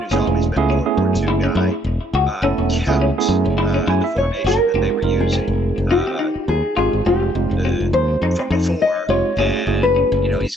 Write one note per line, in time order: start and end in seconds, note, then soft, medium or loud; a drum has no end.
0.11 0.24 F#1 medium
0.11 0.45 A3 medium
0.11 0.45 B3 medium
0.11 0.27 C#4 medium
0.11 0.45 C#4 medium
0.11 0.45 E4 medium
0.11 0.45 G#4 medium
0.27 0.50 E1 medium
0.56 0.79 C#2 medium
0.56 0.78 A3 medium
0.56 0.78 B3 medium
0.56 0.78 C#4 medium
0.56 0.78 E4 medium
0.56 0.78 G#4 loud
0.70 0.85 C#4 medium
0.86 1.72 A3 medium
0.86 1.72 B3 medium
0.86 1.72 C#4 medium
0.86 1.72 E4 medium
0.86 1.72 G#4 medium
0.97 1.16 F#2 medium
1.14 1.47 F#1 medium
1.28 1.36 E4 medium
1.44 1.50 C#4 medium
1.55 1.68 F#2 medium
1.55 1.72 E4 medium
1.84 1.97 E1 medium
2.13 2.26 C#2 medium
2.13 2.30 F#4 medium
2.42 2.55 F#1 medium
2.42 2.76 A3 medium
2.42 2.76 B3 medium
2.42 2.59 C#4 medium
2.42 2.76 C#4 medium
2.42 2.76 E4 medium
2.42 2.77 A4 medium
2.58 2.81 E1 medium
2.87 3.10 C#2 medium
2.87 3.09 A3 medium
2.87 3.09 B3 medium
2.87 3.10 C#4 medium
2.87 3.09 E4 medium
2.87 3.09 G#4 medium
3.02 3.17 C#4 medium
3.18 4.04 A3 medium
3.18 4.04 B3 medium
3.18 4.04 C#4 medium
3.18 4.04 E4 medium
3.18 4.04 G#4 medium
3.29 3.47 F#2 medium
3.45 3.78 F#1 medium
3.58 3.67 E4 medium
3.74 3.81 C#4 medium
3.87 4.00 F#2 medium
3.87 4.03 E4 medium
3.87 4.04 G#5 medium
4.04 4.16 E5 medium
4.16 4.29 E1 medium
4.16 4.71 C#5 medium
4.16 4.47 C#5 medium
4.44 4.58 F#1 medium
4.44 4.62 F#4 medium
4.44 5.20 A#4 medium
4.74 4.87 F1 medium
4.74 4.97 G#3 medium
4.74 4.90 C4 medium
4.74 4.97 C4 medium
4.74 4.97 D#4 medium
4.74 4.97 F4 medium
4.74 4.97 G4 medium
5.02 5.38 F1 medium
5.02 5.90 G#3 medium
5.02 5.90 C4 medium
5.02 5.90 D#4 medium
5.02 5.90 F4 medium
5.02 5.90 A#4 medium
5.20 5.91 G#4 medium
5.33 5.48 C4 medium
5.48 5.71 F1 medium
5.78 6.00 F1 medium
5.91 5.99 D#4 medium
5.91 6.49 G4 medium
6.07 6.14 C4 medium
6.19 6.35 D#4 medium
6.35 muted fingered electric bass stroke soft
6.48 6.61 D#2 medium
6.48 6.76 G#4 medium
6.77 6.90 G#1 medium
6.77 7.00 G#3 medium
6.77 7.00 C4 medium
6.77 7.00 D#4 medium
6.77 6.92 F4 medium
6.77 7.00 F4 medium
6.77 7.01 G4 medium
6.77 7.06 G#4 medium
6.93 7.03 G#1 medium
7.06 7.29 F1 medium
7.06 7.29 G#3 medium
7.06 7.22 C4 medium
7.06 7.29 C4 medium
7.06 7.29 D#4 medium
7.06 7.29 F4 medium
7.06 7.71 G4 medium
7.06 7.29 G#4 medium
7.35 7.48 F1 medium
7.35 8.22 G#3 medium
7.35 8.22 C4 soft
7.35 8.22 D#4 medium
7.35 8.22 F4 medium
7.35 8.22 G4 medium
7.51 7.74 F1 medium
7.65 7.80 C4 medium
7.71 7.93 F4 medium
7.80 7.90 F1 medium
7.93 8.16 D#2 medium
7.93 8.81 C5 medium
8.22 8.35 F2 medium
8.22 8.31 D#4 medium
8.39 8.46 C4 medium
8.50 8.73 F2 medium
8.50 8.67 D#4 medium
8.82 9.09 D#5 medium
9.09 9.22 F1 medium
9.09 9.31 G#3 medium
9.09 9.32 C4 medium
9.09 9.32 D#4 medium
9.09 9.32 F4 medium
9.09 9.25 F4 medium
9.09 9.32 G4 medium
9.09 9.83 C#5 medium
9.37 9.50 F#1 medium
9.37 9.61 A3 medium
9.37 9.54 C#4 medium
9.37 9.61 C#4 medium
9.37 9.61 E4 medium
9.37 9.61 F#4 medium
9.37 9.61 G#4 medium
9.67 10.02 F#1 medium
9.67 10.48 A3 medium
9.67 10.48 C#4 medium
9.67 10.48 E4 medium
9.67 10.48 F#4 medium
9.67 10.48 G#4 medium
9.83 10.48 B4 medium
9.96 10.12 C#4 medium
10.12 10.35 F#1 medium
10.40 10.48 F#1 medium